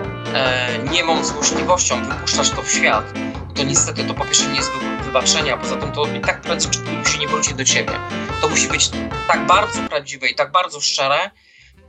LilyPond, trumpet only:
\new Staff \with { instrumentName = "Trumpet" } { \time 4/4 \key f \major \tempo 4 = 146 r1 | r8 f'16. ges'32 g'8 a'8 g'4. r8 | r2 g'8 a'8 c''8 a'8 | \tuplet 3/2 { g'4 g'8~ g'8 ees'4~ } ees'16. r4. r32 |
\tuplet 3/2 { g'4 a'8~ a'8 c''8. r16 } r4 f'8 g'8 | a'8 g'8 r4 a'8 f'8 bes'8 a'8 | }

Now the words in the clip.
e, niemą złośliwością wypuszczasz to w świat, no to niestety to po pierwsze nie jest wybaczenia, a poza tym to i tak prędzej czy później nie wróci do ciebie. To musi być tak bardzo prawdziwe i tak bardzo szczere,